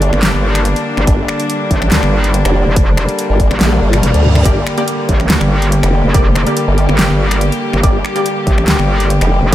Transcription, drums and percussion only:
0.02 closed hi-hat
0.13 finger snap
0.23 snare, clap, closed hi-hat
0.55 finger snap, closed hi-hat
0.65 closed hi-hat
0.76 closed hi-hat
0.97 finger snap
1.07 kick, closed hi-hat
1.28 finger snap
1.40 closed hi-hat
1.50 closed hi-hat
1.71 kick, closed hi-hat
1.82 finger snap
1.92 snare, clap, closed hi-hat
2.03 finger snap
2.24 closed hi-hat
2.34 closed hi-hat
2.45 finger snap, closed hi-hat
2.76 kick, closed hi-hat
2.97 finger snap
3.09 closed hi-hat
3.19 closed hi-hat
3.40 kick, closed hi-hat
3.51 finger snap
3.61 snare, clap, closed hi-hat, high tom
3.72 high tom
3.93 finger snap, closed hi-hat, mid tom
4.03 closed hi-hat, mid tom
4.14 closed hi-hat
4.24 mid tom
4.35 finger snap, mid tom
4.45 kick, closed hi-hat
4.67 finger snap
4.78 closed hi-hat
4.88 closed hi-hat
5.09 kick, closed hi-hat
5.20 finger snap
5.30 snare, clap, closed hi-hat
5.41 finger snap
5.62 closed hi-hat
5.72 closed hi-hat
5.83 finger snap, closed hi-hat
6.14 kick, closed hi-hat
6.36 finger snap
6.47 closed hi-hat
6.57 closed hi-hat
6.78 closed hi-hat
6.89 finger snap
6.99 snare, clap, closed hi-hat
7.31 finger snap, closed hi-hat
7.41 closed hi-hat
7.52 closed hi-hat
7.73 finger snap
7.83 kick, closed hi-hat
8.05 finger snap
8.16 closed hi-hat
8.26 closed hi-hat
8.47 kick, closed hi-hat
8.58 finger snap
8.68 snare, clap, closed hi-hat
8.79 finger snap
9.00 closed hi-hat
9.10 closed hi-hat
9.21 finger snap, closed hi-hat

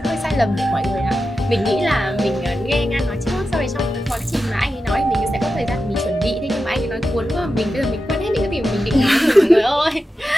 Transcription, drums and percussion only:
0.04 snare, closed hi-hat
0.18 snare
0.30 kick, closed hi-hat
0.57 closed hi-hat
0.84 kick, closed hi-hat
1.11 snare, closed hi-hat
1.38 kick, snare, closed hi-hat
1.65 closed hi-hat
1.79 closed hi-hat
1.91 kick, closed hi-hat
2.19 snare, closed hi-hat
2.33 snare
2.45 kick, snare, closed hi-hat
2.72 kick, closed hi-hat
2.99 kick, closed hi-hat
3.27 snare, closed hi-hat
3.53 kick, closed hi-hat
3.79 kick, closed hi-hat
3.94 closed hi-hat
4.06 kick, closed hi-hat
4.34 snare, closed hi-hat
4.61 kick, closed hi-hat
4.87 kick, closed hi-hat, muted conga
5.14 kick, closed hi-hat, muted conga
5.27 high conga
5.40 snare, closed hi-hat, muted conga
5.55 low conga
5.67 kick, snare, closed hi-hat, muted conga, high conga, low conga
5.96 closed hi-hat
6.22 kick, closed hi-hat, muted conga, high conga
6.49 snare, closed hi-hat, muted conga, high conga
6.75 kick, closed hi-hat, low conga
7.03 kick, closed hi-hat, muted conga
7.29 kick, closed hi-hat, muted conga
7.45 high conga
7.57 snare, closed hi-hat, muted conga
7.72 low conga
7.83 kick, closed hi-hat, muted conga, high conga, low conga
8.10 kick, closed hi-hat, muted conga
8.36 kick, closed hi-hat, high conga
8.64 snare, closed hi-hat, muted conga, high conga
8.78 snare
8.91 kick, snare, closed hi-hat, muted conga, low conga

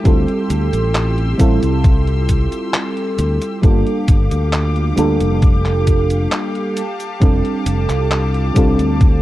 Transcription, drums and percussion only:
0.05 kick, closed hi-hat, cabasa
0.28 closed hi-hat
0.50 closed hi-hat, cabasa
0.73 closed hi-hat, cabasa
0.95 clap, closed hi-hat, cabasa
1.18 closed hi-hat
1.40 kick, closed hi-hat, cabasa
1.63 closed hi-hat, cabasa
1.84 kick, closed hi-hat, cabasa
2.07 closed hi-hat
2.29 kick, closed hi-hat, cabasa
2.52 closed hi-hat, cabasa
2.74 clap, closed hi-hat, cabasa
2.97 closed hi-hat
3.19 closed hi-hat, cabasa
3.42 closed hi-hat, cabasa
3.63 kick, closed hi-hat, cabasa
3.87 closed hi-hat
4.08 kick, closed hi-hat, cabasa
4.31 closed hi-hat, cabasa
4.53 clap, closed hi-hat, cabasa
4.76 closed hi-hat
4.97 closed hi-hat, cabasa
5.21 closed hi-hat, cabasa
5.42 kick, closed hi-hat, cabasa
5.65 clap, closed hi-hat
5.87 kick, closed hi-hat, cabasa
6.10 closed hi-hat, cabasa
6.32 clap, closed hi-hat, cabasa
6.55 closed hi-hat
6.77 closed hi-hat, cabasa
7.00 closed hi-hat, cabasa
7.22 kick, closed hi-hat, cabasa
7.45 closed hi-hat
7.66 closed hi-hat, cabasa
7.89 clap, closed hi-hat, cabasa
8.11 clap, closed hi-hat, cabasa
8.34 closed hi-hat
8.56 kick, closed hi-hat, cabasa
8.79 closed hi-hat, cabasa
9.01 kick, closed hi-hat, cabasa

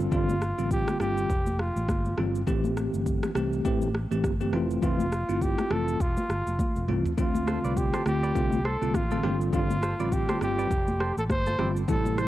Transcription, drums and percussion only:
0.00 shaker
0.11 kick, low conga, shaker
0.29 high conga, shaker
0.42 cross-stick, shaker
0.59 shaker
0.71 kick, shaker
0.88 cross-stick, high conga, shaker
1.00 cross-stick, shaker
1.18 shaker
1.30 kick, shaker
1.46 high conga, shaker
1.59 cross-stick
1.76 high conga, shaker
1.88 kick, cross-stick, high conga, shaker
2.05 high conga, shaker
2.18 cross-stick, low conga
2.35 shaker
2.47 kick, low conga, shaker
2.64 high conga, shaker
2.77 cross-stick, shaker
2.94 shaker
3.06 kick, shaker
3.23 cross-stick, high conga, shaker
3.35 cross-stick, shaker
3.53 shaker
3.65 kick, shaker
3.82 high conga, shaker
3.95 cross-stick
4.12 high conga, shaker
4.24 kick, cross-stick, high conga, shaker
4.41 high conga, shaker
4.53 cross-stick, low conga
4.71 shaker
4.82 kick, low conga, shaker
4.99 high conga, shaker
5.12 cross-stick, shaker
5.29 shaker
5.41 kick, shaker
5.58 cross-stick, high conga, shaker
5.71 cross-stick
5.88 shaker
6.00 kick, shaker
6.17 high conga, shaker
6.30 cross-stick, shaker
6.47 high conga, shaker
6.59 kick, high tom, high conga, shaker
6.76 high conga, shaker
6.88 mid tom, low conga
7.06 floor tom, shaker
7.17 kick, low conga, shaker
7.35 high conga, shaker
7.47 cross-stick, shaker
7.64 shaker
7.77 kick, shaker
7.94 cross-stick, high conga, shaker
8.06 cross-stick, shaker
8.23 shaker
8.35 kick, shaker
8.52 high conga, shaker
8.65 cross-stick
8.82 high conga, shaker
8.94 kick, cross-stick, high conga, shaker
9.11 high conga, shaker
9.23 cross-stick, low conga
9.41 shaker
9.52 kick, low conga, shaker
9.70 high conga, shaker
9.83 cross-stick, shaker
10.00 shaker
10.12 kick, shaker
10.29 cross-stick, high conga, shaker
10.41 cross-stick, shaker
10.59 shaker
10.71 kick, shaker
10.87 high conga, shaker
11.00 cross-stick
11.18 high conga, shaker
11.30 kick, cross-stick, high conga, shaker
11.46 high conga, shaker
11.59 cross-stick, low conga
11.76 shaker
11.88 kick, low conga, shaker
12.05 high conga, shaker
12.18 cross-stick, shaker

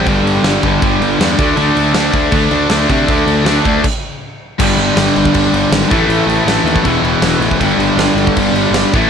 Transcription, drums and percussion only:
0.07 kick, crash
0.27 crash
0.44 snare, crash
0.63 kick, crash
0.82 kick, crash
1.02 crash
1.21 snare, crash
1.39 kick, crash
1.57 crash
1.77 crash
1.94 snare, crash
2.13 kick, crash
2.32 kick, crash
2.51 crash
2.70 snare, crash
2.90 kick, crash
3.08 kick, crash
3.28 crash
3.46 snare, crash
3.65 kick, crash
3.84 kick, crash
4.60 kick, crash
4.78 crash
4.97 snare, crash
5.16 crash
5.25 kick
5.34 kick, crash
5.54 crash
5.73 snare, crash
5.91 kick, crash
6.10 crash
6.30 crash
6.48 snare, crash
6.67 crash
6.76 kick
6.85 kick, crash
7.05 crash
7.22 snare, crash
7.42 crash
7.51 kick
7.61 kick, crash
7.80 crash
7.99 snare, crash
8.18 crash
8.27 kick
8.37 kick, crash
8.56 crash
8.74 snare, crash
8.93 kick, crash

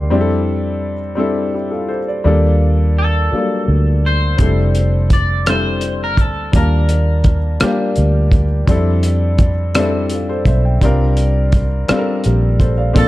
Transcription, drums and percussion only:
4.39 kick, closed hi-hat
4.75 closed hi-hat
5.10 kick, closed hi-hat
5.46 cross-stick, closed hi-hat
5.81 closed hi-hat
6.17 kick, closed hi-hat
6.53 kick, closed hi-hat
6.89 closed hi-hat
7.24 kick, closed hi-hat
7.60 cross-stick, closed hi-hat
7.96 closed hi-hat
8.32 kick, closed hi-hat
8.68 kick, closed hi-hat
9.03 closed hi-hat
9.38 kick, closed hi-hat
9.75 cross-stick, closed hi-hat
10.10 closed hi-hat
10.45 kick, closed hi-hat
10.81 kick, closed hi-hat
11.17 closed hi-hat
11.52 kick, closed hi-hat
11.89 cross-stick, closed hi-hat
12.24 closed hi-hat
12.60 kick, closed hi-hat
12.96 kick, closed hi-hat

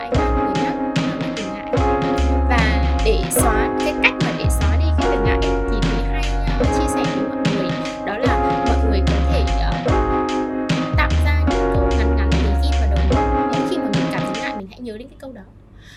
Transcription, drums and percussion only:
0.14 kick, open hi-hat
0.55 snare, open hi-hat
0.96 snare, open hi-hat
1.21 snare
1.37 open hi-hat
1.77 kick, open hi-hat
2.02 snare
2.18 open hi-hat
2.58 snare, open hi-hat
2.83 snare
2.99 open hi-hat
3.23 snare
3.39 kick, open hi-hat
3.80 open hi-hat
4.20 snare, open hi-hat
4.44 kick
4.61 snare, open hi-hat
5.02 open hi-hat
5.25 kick
5.42 open hi-hat
5.82 snare, open hi-hat
6.23 open hi-hat
6.47 snare
6.64 kick, open hi-hat
7.04 snare, open hi-hat
7.45 snare, open hi-hat
7.69 snare
7.85 open hi-hat
8.26 kick, open hi-hat
8.50 snare
8.66 open hi-hat
9.07 snare, open hi-hat
9.32 snare
9.47 open hi-hat
9.72 snare
9.88 kick, open hi-hat
10.29 open hi-hat
10.69 snare, open hi-hat
10.94 kick
11.10 snare, open hi-hat
11.51 open hi-hat
11.75 kick
11.91 open hi-hat
12.32 snare, open hi-hat
12.72 open hi-hat
12.96 snare
13.12 kick, open hi-hat
13.53 snare, open hi-hat
13.93 snare, open hi-hat
14.18 snare
14.34 open hi-hat

